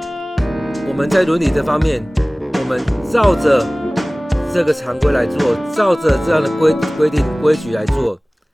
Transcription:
Already playing: upright piano F3 A3 C4 E4 F4, tenor saxophone F4
0.02 shaker
0.37 baritone saxophone C2, upright piano D#3 G3 A#3 D5, tenor saxophone D#4, kick, closed hi-hat
0.75 closed hi-hat, shaker
0.95 upright piano D#3 G3 A#3 D4
1.10 snare, closed hi-hat
1.44 baritone saxophone D2, upright piano G3 A#3 D4 D#4, kick, closed hi-hat, shaker
1.82 kick, closed hi-hat
2.16 baritone saxophone D#2, kick, shaker
2.40 baritone saxophone D2
2.53 baritone saxophone C2, snare, closed hi-hat
2.77 snare
2.85 baritone saxophone C#2, upright piano D#3 G3 A#3 D4, kick, shaker
3.21 baritone saxophone D2, upright piano F3 A3 C4, kick, closed hi-hat
3.25 upright piano D4, tenor saxophone F4
3.60 shaker
3.80 upright piano F3 A3 C4
3.84 upright piano F4
3.92 tenor saxophone C#4, closed hi-hat
3.97 tenor saxophone D4, snare
4.30 baritone saxophone F2, kick, shaker
4.67 tenor saxophone C4, closed hi-hat
4.90 baritone saxophone F2
5.01 baritone saxophone F2, upright piano F3 A3 C4, tenor saxophone C4, kick, shaker
5.05 upright piano D4
5.38 tenor saxophone D4, snare, closed hi-hat
5.73 tenor saxophone E4, shaker
6.08 baritone saxophone A2, upright piano E3 G3 B3 C#4, kick, closed hi-hat
6.46 shaker
6.66 upright piano E3 G3 B3 C#4
6.81 snare, closed hi-hat
7.16 baritone saxophone B2, upright piano E3 G3 B3 E4, kick, closed hi-hat, shaker
7.53 closed hi-hat
7.76 baritone saxophone C#3
7.87 baritone saxophone C#3, upright piano A5, kick, closed hi-hat, shaker

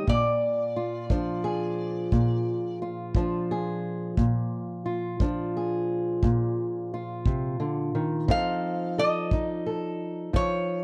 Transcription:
0.07 steel-string acoustic guitar A#2, resonator guitar played with a steel bar D5, kick
0.76 steel-string acoustic guitar F4
1.10 steel-string acoustic guitar F3 D4, kick
1.44 steel-string acoustic guitar G#4
2.12 steel-string acoustic guitar A#2, kick
2.82 steel-string acoustic guitar F4
3.15 steel-string acoustic guitar F3 D4, kick
3.51 steel-string acoustic guitar G#4
4.17 steel-string acoustic guitar A#2, kick
4.86 steel-string acoustic guitar F4
5.20 steel-string acoustic guitar F3 D4, kick
5.57 steel-string acoustic guitar G#4
6.23 steel-string acoustic guitar A#2, kick
6.94 steel-string acoustic guitar F4
7.26 steel-string acoustic guitar C3, kick
7.60 steel-string acoustic guitar D3
7.95 steel-string acoustic guitar D#3
8.28 steel-string acoustic guitar F3 C4 D#4 A4, resonator guitar played with a steel bar F5, kick
8.98 steel-string acoustic guitar A4, resonator guitar played with a steel bar D#5
9.31 steel-string acoustic guitar D#4, kick
9.66 steel-string acoustic guitar A4
10.33 steel-string acoustic guitar F3, resonator guitar played with a steel bar C#5, kick

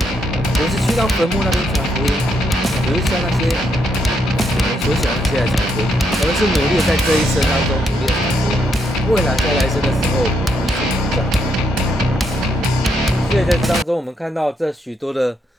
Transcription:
0.00 fingered electric bass B0, distorted electric guitar B1, kick, china
0.10 fingered electric bass B0, distorted electric guitar B1
0.21 fingered electric bass B0, distorted electric guitar B1
0.33 fingered electric bass B0, distorted electric guitar B1
0.43 fingered electric bass B0, distorted electric guitar B1, china
0.55 fingered electric bass C#1, distorted electric guitar C#2, kick
0.66 fingered electric bass B0, distorted electric guitar B1
0.77 fingered electric bass B0, distorted electric guitar B1
0.88 fingered electric bass B0, distorted electric guitar B1, snare, china
0.98 fingered electric bass B0, distorted electric guitar B1
1.09 fingered electric bass G1, distorted electric guitar G2, kick
1.20 muted distorted electric guitar stroke, muted fingered electric bass stroke
1.31 fingered electric bass B0, distorted electric guitar B1, china
1.41 fingered electric bass B0, distorted electric guitar B1
1.52 fingered electric bass D1, distorted electric guitar D2, kick
1.64 fingered electric bass B0, distorted electric guitar B1
1.74 fingered electric bass B0, distorted electric guitar B1, kick, china
1.84 fingered electric bass B0, distorted electric guitar B1
1.96 fingered electric bass B0, distorted electric guitar B1
2.06 fingered electric bass G1, distorted electric guitar G2, kick
2.17 fingered electric bass B0, distorted electric guitar B1, china
2.28 fingered electric bass B0, distorted electric guitar B1
2.40 fingered electric bass B0, distorted electric guitar B1
2.50 fingered electric bass F#1, distorted electric guitar F#2, kick
2.61 fingered electric bass B0, distorted electric guitar B1, snare, china
2.72 fingered electric bass B0, distorted electric guitar B1
2.76 distorted electric guitar B1
2.83 fingered electric bass B0, distorted electric guitar B1
2.94 fingered electric bass B0, distorted electric guitar B1
3.06 fingered electric bass G1, distorted electric guitar G2, kick, china
3.17 fingered electric bass B0, distorted electric guitar B1
3.28 fingered electric bass B0, distorted electric guitar B1
3.39 fingered electric bass B0, distorted electric guitar B1
3.50 fingered electric bass B0, distorted electric guitar B1, kick, china
3.62 fingered electric bass B0, distorted electric guitar B1
3.73 fingered electric bass B0, distorted electric guitar B1
3.83 fingered electric bass B0, distorted electric guitar B1
3.94 fingered electric bass B0, distorted electric guitar B1, china
4.05 fingered electric bass C#1, distorted electric guitar C#2, kick
4.16 fingered electric bass B0, distorted electric guitar B1
4.27 fingered electric bass B0, distorted electric guitar B1
4.38 fingered electric bass B0, distorted electric guitar B1, snare, china
4.49 fingered electric bass B0, distorted electric guitar B1
4.59 fingered electric bass G1, distorted electric guitar G2, kick
4.70 muted distorted electric guitar stroke, muted fingered electric bass stroke
4.82 fingered electric bass B0, distorted electric guitar B1, china
4.91 fingered electric bass B0, distorted electric guitar B1
5.03 fingered electric bass D1, distorted electric guitar D2, kick
5.14 fingered electric bass B0, distorted electric guitar B1
5.25 fingered electric bass B0, distorted electric guitar B1, kick, china
5.35 fingered electric bass B0, distorted electric guitar B1
5.46 fingered electric bass B0, distorted electric guitar B1
5.56 fingered electric bass G1, distorted electric guitar G2, kick
5.67 fingered electric bass B0, distorted electric guitar B1, china
5.79 fingered electric bass B0, distorted electric guitar B1
5.89 fingered electric bass B0, distorted electric guitar B1
6.00 fingered electric bass F#1, distorted electric guitar F#2, kick
6.10 fingered electric bass F#1, distorted electric guitar F#2, snare, china
6.22 fingered electric bass D1, distorted electric guitar D2, kick
6.32 fingered electric bass B0, distorted electric guitar B1
6.53 fingered electric bass C#1, distorted electric guitar C#2, kick, china
6.76 fingered electric bass F#1, distorted electric guitar F#2, snare
6.88 floor tom
6.98 fingered electric bass B0, distorted electric guitar B1, kick, crash, china
7.20 fingered electric bass B0, distorted electric guitar B1
7.41 fingered electric bass E1, distorted electric guitar E2, kick, china
7.63 fingered electric bass B0, distorted electric guitar B1
7.86 fingered electric bass B0, distorted electric guitar B1, kick, china
8.08 fingered electric bass B0, distorted electric guitar B1, kick
8.29 fingered electric bass B0, distorted electric guitar B1, china
8.50 fingered electric bass B0, distorted electric guitar B1
8.73 fingered electric bass B0, distorted electric guitar B1, kick, snare, china
8.94 fingered electric bass B0, distorted electric guitar B1
9.16 fingered electric bass B0, distorted electric guitar B1, china
9.38 fingered electric bass F#1, distorted electric guitar F#2, kick
9.60 fingered electric bass B0, distorted electric guitar B1, kick, china
9.82 fingered electric bass B0, distorted electric guitar B1
10.03 fingered electric bass B0, distorted electric guitar B1, china
10.26 fingered electric bass B0, distorted electric guitar B1
10.47 fingered electric bass B0, distorted electric guitar B1, kick, china
10.68 fingered electric bass B0, distorted electric guitar B1, kick
10.90 fingered electric bass B0, distorted electric guitar B1, china
11.12 fingered electric bass B0, distorted electric guitar B1
11.32 fingered electric bass B0, distorted electric guitar B1, kick, china
11.36 distorted electric guitar B1
11.54 fingered electric bass B0, distorted electric guitar B1
11.58 distorted electric guitar B1
11.77 fingered electric bass B0, distorted electric guitar B1, china
12.00 fingered electric bass B0, distorted electric guitar B1
12.20 fingered electric bass B0, distorted electric guitar B1, kick, snare, china
12.43 fingered electric bass B0, distorted electric guitar B1
12.64 fingered electric bass B0, distorted electric guitar B1, china
12.86 fingered electric bass D1, distorted electric guitar D2, kick
13.07 fingered electric bass B0, distorted electric guitar B1, kick, china
13.31 fingered electric bass B0, distorted electric guitar B1
13.51 fingered electric bass B0, distorted electric guitar B1, kick
13.63 snare
13.74 fingered electric bass F#1, distorted electric guitar F#2, snare

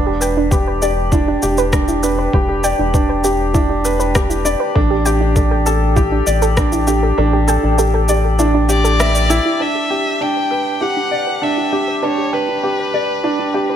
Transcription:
Already playing: analog synth bass E1, grand piano D4
0.06 synth arpeggio sound G4
0.21 grand piano B4, synth arpeggio sound G5, shaker
0.37 synth arpeggio sound D4
0.51 grand piano G4, synth arpeggio sound B4, kick, shaker
0.67 synth arpeggio sound B4
0.82 synth arpeggio sound G4, grand piano D5, shaker
1.12 grand piano D4, synth arpeggio sound E4, kick, shaker
1.28 synth arpeggio sound D4
1.43 analog synth bass E1, grand piano G4, shaker
1.58 synth arpeggio sound B4, shaker
1.73 grand piano D4, kick, cross-stick, shaker
1.88 synth arpeggio sound E4, shaker
2.03 synth arpeggio sound D4, grand piano B4, shaker
2.18 synth arpeggio sound B4
2.33 analog synth bass E1, grand piano G4, synth arpeggio sound B4, kick
2.49 synth arpeggio sound G4
2.64 grand piano D5, synth arpeggio sound G5, shaker
2.79 analog synth bass E1, synth arpeggio sound D4
2.94 grand piano D4, synth arpeggio sound B4, kick, shaker
3.09 synth arpeggio sound B4
3.24 synth arpeggio sound G4, grand piano G4, shaker
3.54 grand piano D4, synth arpeggio sound E4, kick, shaker
3.69 synth arpeggio sound D4
3.85 grand piano B4, shaker
4.00 synth arpeggio sound B4, shaker
4.15 grand piano G4, kick, cross-stick, shaker
4.30 synth arpeggio sound E4, shaker
4.45 synth arpeggio sound D4, grand piano D5, shaker
4.60 synth arpeggio sound B4
4.75 analog synth bass A1, grand piano D4, synth arpeggio sound A4, kick
4.90 synth arpeggio sound G4
5.05 grand piano G4, synth arpeggio sound G5, shaker
5.21 synth arpeggio sound D4
5.36 grand piano D4, synth arpeggio sound A4, kick, shaker
5.51 synth arpeggio sound A4
5.66 synth arpeggio sound G4, grand piano A4, shaker
5.96 synth arpeggio sound E4, grand piano G4, kick, shaker
6.12 synth arpeggio sound D4
6.27 analog synth bass A1, grand piano D5, shaker
6.42 synth arpeggio sound A4, shaker
6.57 grand piano D4, kick, cross-stick, shaker
6.72 synth arpeggio sound E4, shaker
6.87 synth arpeggio sound D4, grand piano G4, shaker
7.03 synth arpeggio sound A4
7.18 analog synth bass A1, grand piano D4, synth arpeggio sound A4
7.33 synth arpeggio sound G4
7.48 grand piano A4, synth arpeggio sound G5, shaker
7.63 analog synth bass A1, synth arpeggio sound D4
7.78 grand piano G4, synth arpeggio sound A4, shaker
7.94 synth arpeggio sound A4
8.09 synth arpeggio sound G4, grand piano D5, shaker
8.39 grand piano D4, synth arpeggio sound E4, shaker
8.54 synth arpeggio sound D4
8.69 grand piano G4, violin D5, shaker
8.84 synth arpeggio sound A4, shaker
9.00 grand piano E5, cross-stick, shaker
9.15 synth arpeggio sound D5, shaker
9.30 grand piano E4, synth arpeggio sound G5, shaker
9.45 synth arpeggio sound E4
9.60 grand piano D4, synth arpeggio sound B4, violin E5
9.75 synth arpeggio sound G4
9.90 grand piano G4, synth arpeggio sound G5
10.06 synth arpeggio sound D4
10.21 grand piano D4, synth arpeggio sound B4, violin G5
10.36 synth arpeggio sound B4
10.51 synth arpeggio sound G4, grand piano B4
10.81 synth arpeggio sound E4, grand piano G4, violin F#5
10.97 synth arpeggio sound D4
11.11 grand piano D5
11.27 synth arpeggio sound B4
11.42 grand piano D4, violin E5
11.57 synth arpeggio sound E4
11.72 synth arpeggio sound D4, grand piano G4
11.88 synth arpeggio sound B4
12.03 grand piano D4, synth arpeggio sound B4, violin C#5
12.18 synth arpeggio sound G4
12.33 grand piano B4, violin B4, synth arpeggio sound G5
12.49 synth arpeggio sound D4
12.63 grand piano G4, synth arpeggio sound B4
12.79 synth arpeggio sound B4
12.94 synth arpeggio sound G4, grand piano D5
13.24 grand piano D4, synth arpeggio sound E4
13.39 synth arpeggio sound D4
13.54 grand piano G4
13.70 synth arpeggio sound B4

